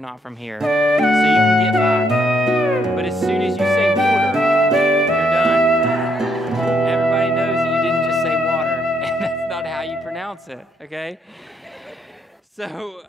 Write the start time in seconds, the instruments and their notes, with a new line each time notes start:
0.60 nylon-string guitar D3, quena D#5
0.66 quena D5
0.98 nylon-string guitar A3 D4 F#4, quena G5
1.03 quena F#5
1.35 nylon-string guitar A2
1.73 nylon-string guitar A3 D4 F#4, quena F#5
1.78 quena E5
2.10 nylon-string guitar B2, quena D#5
2.46 nylon-string guitar B3 D#4 F#4
2.84 nylon-string guitar F#2
3.21 nylon-string guitar B3 D#4 F#4
3.59 nylon-string guitar G2, quena D5
3.95 nylon-string guitar B3 D4 G4, quena G5
4.34 nylon-string guitar D3, quena E5
4.71 nylon-string guitar B3 D4 G4, quena D5
5.07 nylon-string guitar E2, quena E5
5.45 nylon-string guitar B3 E4 G4
5.83 nylon-string guitar B2
6.19 nylon-string guitar B3 E4 G4
6.47 nylon-string guitar E2
6.51 nylon-string guitar B2 E3
6.57 nylon-string guitar B3, quena E5
6.63 nylon-string guitar G4
6.67 nylon-string guitar B4